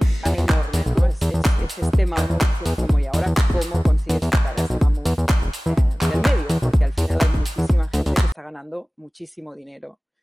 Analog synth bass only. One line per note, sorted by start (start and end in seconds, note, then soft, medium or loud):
0.26 0.34 E2 loud
0.38 0.46 E2 medium
0.73 0.82 E2 medium
0.86 0.94 B1 medium
1.21 1.30 E2 loud
1.34 1.42 E2 medium
1.58 1.66 E1 medium
1.82 1.89 E2 medium
2.17 2.26 E2 loud
2.30 2.37 E2 medium
2.65 2.74 E2 medium
2.78 2.86 B1 medium
3.14 3.22 E2 medium
3.26 3.34 E2 medium
3.50 3.57 E1 medium
3.74 3.82 E2 medium
4.09 4.18 E2 medium
4.22 4.30 E2 medium
4.57 4.66 E2 loud
4.70 4.78 B1 medium
5.05 5.14 E2 medium
5.18 5.25 E2 medium
5.42 5.50 E1 medium
5.66 5.73 E2 medium
6.02 6.10 E2 loud
6.14 6.22 E2 medium
6.49 6.58 E2 medium
6.62 6.70 B1 medium
6.98 7.06 E2 medium
7.10 7.18 E2 medium
7.34 7.42 E1 medium
7.58 7.66 E2 medium
7.93 8.02 D2 medium
8.06 8.14 D2 medium